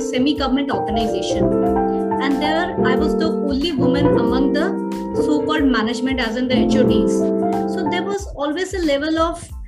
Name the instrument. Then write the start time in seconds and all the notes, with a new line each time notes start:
felt piano
Already playing: C4 D4 A4 A#4
0.72 A#4 G5
0.93 A4 F5
1.06 F4 D5
1.30 E4 C5
1.39 G3 C4 E4 E5
1.44 G4
1.51 A4
1.62 F5
1.76 G5
2.11 A5
2.44 G5
2.77 G3 A#3 F4
2.82 A4
3.78 F3 C#4 D#4
3.82 B4
4.00 F3 C#4 D#4
4.05 B4
4.10 G3 C4 E4
4.15 A#4
5.14 C4 D4 A4
5.19 A#4
6.51 A3 C4 D4
6.56 F4
6.70 A3 C4 D4
6.75 A4
6.83 G3 C4 E4
6.89 A4
7.20 E5
7.42 F5
7.53 G5
7.86 A5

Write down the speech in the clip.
semi-government organization. And there I was the only woman among the so-called management as in the HODs. So there was always a level of